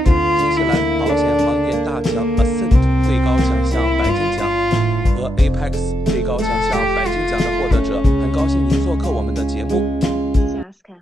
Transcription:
<<
  \new Staff \with { instrumentName = "Cello" } { \time 4/4 \key f \major \tempo 4 = 90 f'8. e'8. d'4 r8 bes4 | c'4. e'8 f'8 f'4 r8 | r4. a'8 g'8 f'4 des'8~ | des'4. r2 r8 | }
  \new Staff \with { instrumentName = "Steel-string acoustic guitar" } { \time 4/4 \key f \major << { r8 d'8 bes8 a'8 d'8 bes8 a'8 bes8 | r8 c'8 bes8 c'8 r8 d'4. | r8 a'8 a8 a8 a8 a8 a8 a8 | r8 des'8 aes8 f'8 des'8 aes8 f'8 aes8 | } \\ { d1 | c2 g,4 a,8 g,8 | f,1 | des1 | } >> }
  \new Staff \with { instrumentName = "Upright bass" } { \clef bass \time 4/4 \key f \major d,1 | c,2 g,,2 | f,,1 | des,1 | }
  \new DrumStaff \with { instrumentName = "Drums" } \drummode { \time 4/4 <hh bd>8 hh8 <hh sn>8 hh8 hh8 hh8 <hh sn>8 <hh bd>8 | <hh bd>8 hh8 <hh sn>8 hh8 hh8 hh8 <hh sn>8 <hh bd>8 | <hh bd>8 hh8 <hh sn>8 hh8 hh8 hh8 <hh sn>8 <hh bd>8 | <hh bd>8 hh8 <hh sn>8 hh8 hh8 hh8 <hh sn>8 <hh bd>8 | }
>>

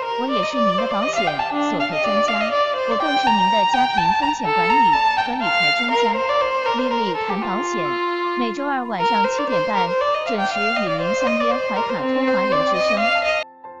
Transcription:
\new Staff \with { instrumentName = "Violin" } { \time 3/4 \key bes \major \tempo 4 = 121 bes'8 d''16 ees''16 d''8 c''16 d''16 ees''16 f''16 g''16 a''16 | d'8 f''16 ees''16 d''8 f''16 ees''16 d''8 c''16 d''16 | g''8 bes''4 g''8 a''8 bes''8 | a'8 bes''8 a''8 g''8 f''4 |
bes'8 c''16 d''16 c''8 bes'16 c''16 bes'8 a'16 g'16 | f'2~ f'8 r8 | bes'8 c''16 d''16 c''8 bes'16 c''16 d''16 ees''16 f''16 g''16 | f''8 ees''16 d''16 c''8 ees''16 d''16 c''8 bes'16 c''16 |
c'8 c''8 d''8 ees''8 f''8 ees''8 | }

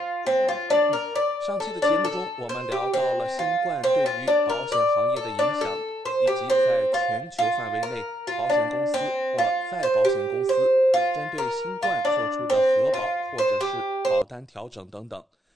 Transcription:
\new Staff \with { instrumentName = "Cuban tres" } { \time 4/4 \key f \major \tempo 4 = 135 f'8 c'8 f'8 d'8 bes'8 d''4 a'8 | d'8 a'4 c''8 g'8 c'4 f'8~ | f'8 c'8 f'8 d'8 bes'8 d''4 a'8 | d'8 a'4 c''8 g'8 c'4 f'8 |
r8 f'4 bes'4 f'8 d'4 | c'4 f'4 c''8 g'4 c''8~ | c''8 f'4 bes'4 f'8 d'4 | c'4 f'4 c''8 g'4 c''8 | }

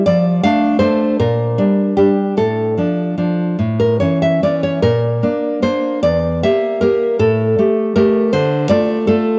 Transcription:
\new Staff \with { instrumentName = "Nylon-string guitar" } { \time 6/8 \key d \minor \tempo 4. = 51 << { d''8 f''8 c''8 bes'4 g'8 | a'4. r16 bes'16 cis''16 e''16 d''16 cis''16 | bes'4 c''8 d''8 e''8 bes'8 | a'4 bes'8 c''8 d''8 a'8 | } \\ { f8 <a d'>8 <a d'>8 bes,8 <g d'>8 <g d'>8 | a,8 <f d'>8 <f d'>8 a,8 <e cis'>8 <e cis'>8 | bes,8 <bes d'>8 <bes d'>8 e,8 <bes g'>8 <bes g'>8 | a,8 <a g'>8 <a g'>8 d8 <a f'>8 <a f'>8 | } >> }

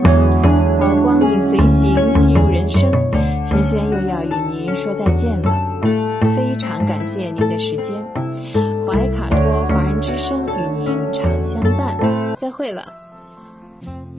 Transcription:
<<
  \new Staff \with { instrumentName = "Nylon-string guitar" } { \time 4/4 \key d \lydian \tempo 4 = 78 <e gis' cis''>8 gis'8 cis''8 gis'4 cis''8 gis'8 cis''8 | d8 cis'8 fis'8 a'8 cis'8 fis'8 a'8 a8 | a8 c'8 e'8 a'8 c'8 e'8 a'8 e'8 | d8 cis'8 fis'8 a'8 cis'8 fis'8 a'8 a8 | }
  \new Staff \with { instrumentName = "Synth keys" } { \time 4/4 \key d \lydian <d fis gis e' fis' cis''>1 | r1 | r1 | <a d' fis' cis''>2.~ <a d' fis' cis''>8 <c' e' a' c''>8 | }
  \new Staff \with { instrumentName = "Soft synth lead" } { \time 4/4 \key d \lydian b8 d'4 cis'8 cis'4. r8 | r1 | r1 | r1 | }
  \new Staff \with { instrumentName = "Cello" } { \clef bass \time 4/4 \key d \lydian e,8 e,4. d,8 d,16 d,16 e,16 r16 fis,16 b,16 | d,8 d,2 e,8 fis,8 a,8 | a,8. gis,8. a,4 c8 gis,8 c,8 | d,8 d,2 e,8 fis,8 a,8 | }
>>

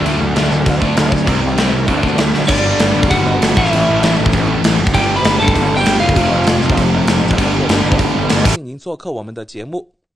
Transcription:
<<
  \new Staff \with { instrumentName = "Lead electric guitar" } { \time 4/4 \key d \mixolydian \tempo 4 = 196 r1 | r1 | \key a \mixolydian <d' d''>2 <fis' fis''>4. <e' e''>8~ | <e' e''>4. r2 r8 |
<g' g''>8. <b' b''>8. <a' a''>4~ <a' a''>16 <g' g''>8. <f' f''>8~ | <f' f''>4. r2 r8 | r1 | }
  \new Staff \with { instrumentName = "Overdriven electric guitar" } { \clef bass \time 4/4 \key d \mixolydian <d fis a>8 <d fis>8 <d fis a>8 <d fis>8 <d fis>8 <d fis a>8 <d fis>8 <d fis>8 | <c g c'>8 <c g>8 <c g c'>8 <c g>8 <d a c'>8 <d a c'>8 <d a>8 <d a>8 | \key a \mixolydian <g, d g b d'>2.~ <g, d g b d'>8 <a, e a cis' e'>8~ | <a, e a cis' e'>2.~ <a, e a cis' e'>8 r8 |
<g, d g b d'>1 | <f, c f a c'>1 | <g, d g b d'>2.~ <g, d g b d'>8 <a, e a cis' e'>8 | }
  \new Staff \with { instrumentName = "Distorted electric guitar" } { \clef bass \time 4/4 \key d \mixolydian <d a d'>8 <d a>8 <d a d'>8 <d a>8 <d a>8 <d a d'>8 <d a>8 <d a>8 | <c g c'>8 <c g>8 <c g c'>8 <c g>8 <d a d'>8 <d a d'>8 <d a>8 <d a>8 | \key a \mixolydian <g, d g>2.~ <g, d g>8 <a, e a>8~ | <a, e a>2.~ <a, e a>8 r8 |
<g, d g>1 | <f, c f>1 | <g, d g>2.~ <g, d g>8 <a, e a>8 | }
  \new Staff \with { instrumentName = "Distorted electric guitar" } { \clef bass \time 4/4 \key d \mixolydian <d a d'>4 <d a d'>2~ <d a d'>8 r8 | <c g c'>4. <c g c'>8 <d a d'>4. <d a d'>8 | \key a \mixolydian <g, d g>4. <g, d g>2 <a, e a>8~ | <a, e a>4 <a, e a>2~ <a, e a>8 r8 |
<g, d g>4. <g, d g>2~ <g, d g>8 | <f, c f>4. <f, c f>2~ <f, c f>8 | <g, d g>4. <g, d g>2 <a, e a>8 | }
  \new Staff \with { instrumentName = "Picked electric bass" } { \clef bass \time 4/4 \key d \mixolydian d,8 d,8 d,8 d,8 d,8 d,8 d,8 d,8 | c,8 c,8 c,8 c,8 d,8 d,8 d,8 d,8 | \key a \mixolydian g,,4 g,,8 g,,8 g,,8 g,,8 g,,8 a,,8 | a,,8 a,,8 a,,8 a,,8 a,,4 a,,8 fis,,8 |
g,,4 g,,8 g,,8 g,,8 g,,8 g,,8 fis,,8 | f,,8 f,,8 f,,8 f,,8 f,,4 f,,8 a,,8 | g,,4 g,,8 g,,8 g,,8 g,,8 g,,8 a,,8 | }
  \new DrumStaff \with { instrumentName = "Drums" } \drummode { \time 4/4 cymc4 <cymc sn>4 <cymc bd>8 bd8 <cymc sn>8 bd8 | <cymc bd>4 <cymc sn>4 <cymc bd>8 bd8 <cymc sn>8 sn8 | <cymc bd>4 <cymc sn>8. bd16 <cymc bd>4 <cymc sn>8 bd8 | cymc4 <cymc sn>8. bd16 <cymc bd>4 <cymc sn>8. bd16 |
<cymc bd>4 <cymc sn>8. bd16 <cymc bd>4 <cymc sn>8. bd16 | <cymc bd>4 <cymc sn>8. bd16 <cymc bd>4 <cymc sn>8. bd16 | <cymc bd>4 <cymc sn>8. bd16 <cymc bd>4 <cymc sn>8 <cymc bd>8 | }
>>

